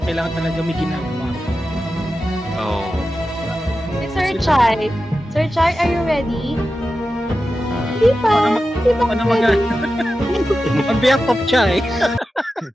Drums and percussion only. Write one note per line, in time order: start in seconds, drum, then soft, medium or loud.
0.02 taiko loud
0.75 taiko medium
1.23 taiko low soft
1.47 taiko loud
2.21 taiko medium
2.69 taiko low soft
2.93 taiko loud
3.66 taiko medium
4.15 taiko low soft
4.39 taiko loud
5.12 taiko mid medium
5.36 taiko low-mid medium
5.59 taiko low medium
5.84 taiko loud
6.33 taiko low-mid medium
6.57 taiko medium
7.30 taiko loud
7.78 taiko low-mid medium
8.03 taiko medium
8.75 taiko loud
9.23 taiko low-mid medium
9.48 taiko loud
10.20 taiko loud
10.69 taiko low-mid medium
10.93 taiko low-mid loud
11.17 taiko low-mid medium
11.41 taiko low loud
11.65 taiko loud
12.14 taiko low-mid medium